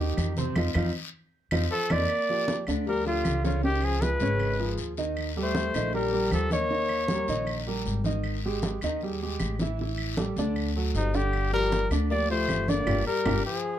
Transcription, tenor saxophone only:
1.70 1.92 F3 medium
1.90 2.67 A#3 medium
2.86 3.04 G3 medium
3.05 3.41 D3 medium
3.43 3.61 D3 medium
3.64 3.85 D#3 medium
3.83 4.03 F3 medium
4.02 4.79 G#3 medium
5.42 5.90 A3 medium
5.94 6.30 G3 medium
6.33 6.50 F3 medium
6.51 7.63 A#3 loud
10.97 11.17 C3 medium
11.16 11.52 D3 medium
11.53 11.89 G3 medium
12.11 12.28 A#3 loud
12.31 12.70 A3 medium
12.69 13.07 A#3 medium
13.07 13.43 G3 medium
13.46 13.79 F3 medium

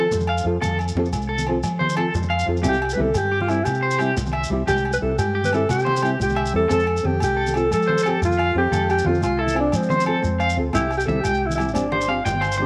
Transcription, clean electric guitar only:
0.00 0.10 A4 medium
0.29 0.44 F5 medium
0.62 0.77 A4 medium
1.29 1.45 A4 medium
1.79 1.95 C5 medium
1.97 2.13 A4 medium
2.30 2.46 F5 medium
2.63 2.79 G4 medium
3.32 3.47 G4 medium
3.83 3.98 C5 medium
3.99 4.15 G4 medium
4.33 4.49 E5 medium
4.67 4.83 G4 medium
5.35 5.50 G4 medium
5.85 6.01 C5 medium
6.02 6.18 G4 medium
6.37 6.52 E5 medium
6.69 6.85 A4 medium
7.37 7.52 A4 medium
7.87 8.03 C5 medium
8.03 8.19 A4 medium
8.38 8.54 F5 medium
8.72 8.87 A4 medium
9.39 9.55 A4 medium
9.90 10.06 C5 medium
10.06 10.22 A4 medium
10.40 10.56 F5 medium
10.75 10.90 G4 medium
11.08 11.24 E5 medium
11.25 11.41 G5 medium
11.59 muted clean electric guitar stroke medium
11.92 12.07 C5 medium
12.09 12.24 F5 medium
12.25 12.41 G5 medium
12.41 12.56 C5 medium
12.58 12.65 C5 medium

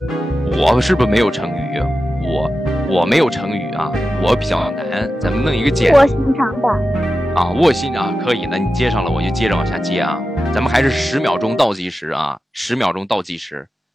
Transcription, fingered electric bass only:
0.30 0.47 C#2 medium
0.51 1.19 C2 medium
1.58 muted fingered electric bass stroke soft
1.80 2.23 C2 medium
2.23 2.57 A#1 medium
2.65 2.82 C2 medium
3.94 4.62 G#1 medium
5.01 muted fingered electric bass stroke soft
5.23 5.57 G#1 loud
5.66 6.00 A#1 medium
6.08 6.25 G#1 medium
6.51 muted fingered electric bass stroke soft
6.72 6.94 G1 medium
6.94 7.97 F1 loud
8.44 muted fingered electric bass stroke soft
8.66 9.00 A#1 medium
9.08 9.43 A#1 medium
9.51 9.68 G#1 medium
10.37 11.05 D#2 loud

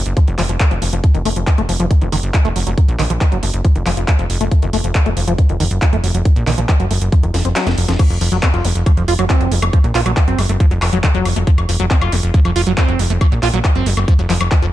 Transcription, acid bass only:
0.17 0.19 F3 loud
0.28 0.30 D#3 medium
0.38 0.42 F3 loud
0.49 0.52 F3 medium
0.60 0.63 F3 medium
0.71 0.75 F3 medium
0.82 0.84 F3 medium
0.93 0.95 F3 medium
1.04 1.06 F3 medium
1.15 1.18 D#3 medium
1.25 1.29 A3 loud
1.36 1.40 F3 medium
1.58 1.62 A3 loud
1.69 1.73 F3 medium
1.80 1.86 F3 loud
1.91 1.93 D#3 medium
2.02 2.05 D#3 medium
2.12 2.16 D#3 loud
2.34 2.38 F4 medium
2.45 2.49 A3 loud
2.56 2.60 F#3 medium
2.67 2.71 F#3 medium
2.78 2.80 D#3 medium
2.99 3.03 D#3 loud
3.10 3.13 F3 loud
3.21 3.25 F3 medium
3.32 3.38 F#3 medium
3.43 3.45 A3 medium
3.65 3.67 F3 loud
3.75 3.78 D#3 medium
3.86 3.90 F3 loud
3.97 4.01 F4 medium
4.08 4.12 F3 medium
4.19 4.25 F3 medium
4.41 4.45 A3 loud
4.52 4.54 F3 medium
4.62 4.66 D#3 medium
4.73 4.77 A3 loud
4.84 4.88 F3 medium
5.06 5.10 A3 loud
5.17 5.21 F3 medium
5.28 5.33 F3 loud
5.38 5.41 D#3 medium
5.49 5.53 D#3 medium
5.60 5.64 D#3 loud
5.82 5.86 F4 medium
5.93 5.97 A3 loud
6.04 6.08 F#3 medium
6.15 6.18 F#3 medium
6.25 6.28 D#3 medium
6.47 6.51 D#3 loud
6.58 6.60 F3 loud
6.69 6.73 F3 medium
6.80 6.86 F#3 medium
6.91 6.93 A3 medium
7.12 7.15 F3 loud
7.23 7.26 D#3 medium
7.34 7.36 F3 medium
7.45 7.49 C4 medium
7.56 7.68 F#3 medium
7.67 7.69 F4 loud
7.88 7.92 F3 medium
7.99 8.03 F3 medium
8.21 8.23 F3 medium
8.32 8.38 F#3 loud
8.43 8.49 C4 medium
8.54 8.66 F4 medium
8.65 8.68 F3 medium
8.86 8.92 F3 medium
8.97 9.03 F3 medium
9.08 9.14 F4 loud
9.19 9.25 F#3 loud
9.30 9.53 C4 medium
9.52 9.55 F3 medium
9.62 9.65 A3 medium
9.73 9.79 F3 medium
9.84 9.86 F#3 medium
9.95 10.01 F4 loud
10.06 10.12 F#3 loud
10.28 10.40 C4 medium
10.38 10.42 F3 medium
10.49 10.52 A3 medium
10.60 10.66 F3 medium
10.71 10.73 F#3 medium
10.93 10.99 F#3 loud
11.04 11.08 D#3 loud
11.15 11.27 F#3 loud
11.25 11.29 F3 medium
11.36 11.39 A3 medium
11.47 11.51 F3 medium
11.69 11.71 F3 medium
11.80 11.86 F#3 loud
11.91 11.96 C4 medium
12.01 12.14 F4 medium
12.12 12.16 F3 medium
12.34 12.40 F3 medium
12.45 12.51 F3 medium
12.56 12.62 F4 loud
12.67 12.73 F#3 loud
12.78 13.01 C4 medium
12.99 13.03 F3 medium
13.10 13.13 A3 medium
13.21 13.27 F3 medium
13.32 13.34 F#3 medium
13.43 13.49 F4 loud
13.54 13.60 F#3 loud
13.75 13.88 C4 medium
13.86 13.90 F3 medium
13.97 13.99 A3 medium
14.08 14.14 F3 medium
14.19 14.21 F#3 medium
14.30 14.34 F3 loud
14.41 14.43 F3 medium
14.51 14.54 F3 medium
14.62 14.66 F3 medium

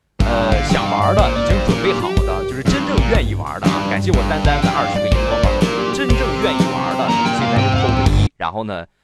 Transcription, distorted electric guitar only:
0.20 0.50 G2 medium
0.52 0.69 D3 medium
0.69 0.99 G2 medium
1.00 1.14 G2 medium
1.17 1.48 A#2 medium
1.49 1.66 G2 medium
1.66 1.98 A#2 medium
2.66 2.96 G2 medium
2.98 3.15 A#2 medium
3.15 3.40 G2 medium
3.64 3.93 G2 medium
3.94 4.09 G2 medium
4.14 4.44 G2 medium
4.46 4.62 D3 medium
4.64 4.94 G2 medium
4.95 5.08 G2 medium
5.12 5.42 A#2 medium
5.43 5.60 G2 medium
5.60 5.91 A#2 loud
6.09 7.07 C3 medium
7.09 7.57 A#2 medium
7.58 8.06 C3 medium
8.06 8.27 G2 medium
8.06 8.27 D3 medium

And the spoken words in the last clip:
呃，想玩的已经准备好的，就是真正愿意玩的啊！感谢我丹丹的二十个荧光棒。真正愿意玩的，你们现在就扣个一，然后呢，